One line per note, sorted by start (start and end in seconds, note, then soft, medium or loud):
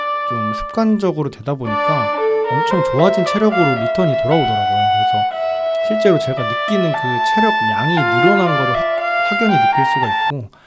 0.00 0.53 D5 medium
1.66 2.16 D4 soft
1.66 2.16 D5 medium
2.20 2.46 A4 medium
2.46 2.72 A#4 medium
2.71 2.98 C5 medium
2.99 3.25 E5 medium
3.27 3.35 D5 medium
3.52 3.78 F5 medium
3.79 4.29 E5 medium
4.31 5.34 F#5 medium
5.34 6.38 E5 medium
6.40 6.66 D5 medium
6.68 6.94 E5 medium
6.94 7.97 A5 medium
7.97 8.45 F4 soft
7.97 8.48 F5 medium
8.49 8.74 D5 medium
8.74 9.00 E5 medium
9.00 9.50 F5 medium
9.51 9.76 G5 medium
9.75 10.01 A#5 medium
10.03 10.31 A5 medium